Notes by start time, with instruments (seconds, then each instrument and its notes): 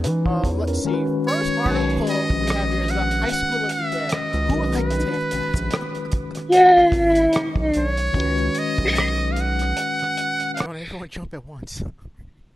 Already playing: tine electric piano G#3 C#4 F#4 B4
0.04 analog synth bass E3, tine electric piano D#4 B4, closed hi-hat
0.26 tine electric piano E4 C#5, kick
0.44 analog synth bass E2, kick, closed hi-hat
0.67 tine electric piano C#4 A#4, closed hi-hat
0.84 tine electric piano D#3 G#3 C#4 F#4 A#4
0.94 tine electric piano B4
1.27 muted trumpet C#5
1.64 analog synth bass B1, tine electric piano D#3 G#3 C#4, kick, crash
1.68 tine electric piano F#4 A#4
1.76 tine electric piano B4
1.90 closed hi-hat
2.07 muted trumpet D#5, closed hi-hat
2.30 analog synth bass A#1, kick, closed hi-hat
2.47 cross-stick, closed hi-hat
2.71 closed hi-hat
2.88 muted trumpet F#5, closed hi-hat
3.11 closed hi-hat
3.29 muted trumpet F#5, closed hi-hat
3.52 closed hi-hat
3.69 muted trumpet E5, closed hi-hat
3.92 closed hi-hat
4.09 muted trumpet D#5, cross-stick, closed hi-hat
4.33 analog synth bass C#2, closed hi-hat
4.48 analog synth bass B1, tine electric piano D#3 G#3 C#4, kick, closed hi-hat
4.52 tine electric piano F#4 A#4
4.60 tine electric piano B4
4.73 muted trumpet B4, closed hi-hat
4.90 closed hi-hat
5.14 closed hi-hat
5.31 analog synth bass A#1, closed hi-hat
5.54 analog synth bass A#1, kick, closed hi-hat
5.71 cross-stick, closed hi-hat
5.95 closed hi-hat
6.12 kick, closed hi-hat
6.35 cross-stick, closed hi-hat
6.52 closed hi-hat
6.77 analog synth bass G#1, cross-stick
6.92 analog synth bass G#1, kick, closed hi-hat
7.15 closed hi-hat
7.33 cross-stick, closed hi-hat
7.56 analog synth bass B1, kick
7.74 analog synth bass B1, closed hi-hat
7.78 muted trumpet C#5
7.97 closed hi-hat
8.12 analog synth bass C#2, tine electric piano D#3 G#3 C#4, kick, closed hi-hat
8.16 tine electric piano F#4 B4
8.38 closed hi-hat
8.55 closed hi-hat
8.59 muted trumpet D#5
8.78 analog synth bass B1, kick, closed hi-hat
8.95 cross-stick, closed hi-hat
9.32 muted trumpet F5
9.36 closed hi-hat
9.41 muted trumpet F#5
9.59 cross-stick, closed hi-hat
9.77 closed hi-hat
9.99 cross-stick, closed hi-hat
10.17 closed hi-hat
10.40 closed hi-hat
10.54 muted trumpet F5, closed hi-hat
10.60 muted trumpet F#5, cross-stick